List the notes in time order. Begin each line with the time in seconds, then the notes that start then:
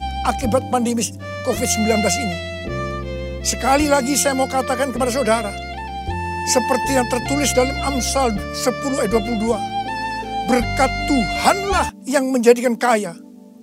Already playing: C2 C3 D4 E4 C5 G5
0.41 G2 D4 E4 C5
1.22 D5
1.53 F2 F3
1.58 F5
2.31 E5
2.65 C2 C4 F4 A4
2.69 D5
3.05 C5
3.42 E5
3.79 F2 F3 F5
4.60 D5
4.94 C2 C4 F4 A4
4.98 E5
5.36 F5
5.74 G5 A5
5.88 G5
6.07 F2 F3 A5
6.47 C4
6.84 C2 A4
7.21 C2 C4
7.26 F5
7.61 D4
7.98 C5
8.35 D2 D3 D5
8.73 A3
9.10 A1 F4 F5
9.47 A1 A3 G5
9.86 C4 A5
10.22 A4 G5
10.60 G1 G3 F5
10.98 D4
11.34 D2 D5
11.71 D2 D4 A5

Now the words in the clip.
akibat pandemi COVID-19 ini. Sekali lagi saya mau katakan kepada saudara, seperti yang tertulis dalam Amsal 10 ayat 22. Berkat Tuhanlah yang menjadikan kaya.